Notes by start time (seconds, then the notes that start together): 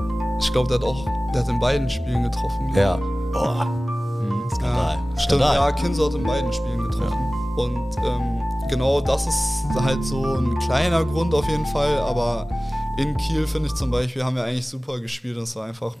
Already playing: A3 E4 C5
0.00 A1
0.10 C6
0.20 A5
0.42 C6
0.85 A#5
1.07 A1 A5
1.28 G5
1.49 A5
1.71 E5
1.93 E2
2.04 A1
2.15 A1 G5
2.36 A5
2.73 C4
2.79 A#1 D4 A#5
2.85 A#4
3.01 C6
3.33 D6
3.44 A#2
3.55 C6
3.66 A#5
3.88 D6
4.31 C6
4.52 A#1 A#5
4.73 A5
4.96 A#5
5.17 F5
5.60 A#1 A5
5.78 C4 D4 A#5
5.84 A#4
6.19 A3
6.25 A1 E4 A5
6.31 C5
6.46 C6
6.79 D6
6.89 A1
7.00 C6
7.11 A5
7.33 C6
7.76 A#5
7.97 A1 A5
8.19 G5
8.40 A5
8.62 E5
8.84 E2
8.94 A1
9.05 A1 G5
9.27 A5
9.64 D3
9.70 D1 A3 A5
9.76 F4
9.92 C6
10.24 D6
10.35 D2
10.46 C6
10.56 A5
10.78 C6
11.21 A#5
11.43 D1 A5
11.64 G5
11.86 A5
12.07 F5
12.51 D1 G5
12.72 A5
13.15 A1 A5
13.38 C6
13.69 D6
13.80 A1
13.91 C6